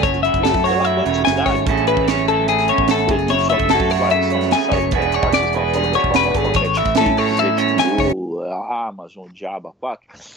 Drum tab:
HH |xxxxxxo-x-xxxxox|xxx-xxx-xxx-xxxx|xxxxxxo-x-xxxxox|xxx-xxx-xxx-xxxx|
SD |----oo------o---|----o----o--o---|-o--o----o-oo---|----o-------o---|
BD |o--o-o--------o-|o--o-------o--o-|---o-o--------o-|o--o-------o--o-|

HH |xxxxxxo-x-xxxxox|
SD |----o-------o---|
BD |o--o-o--------o-|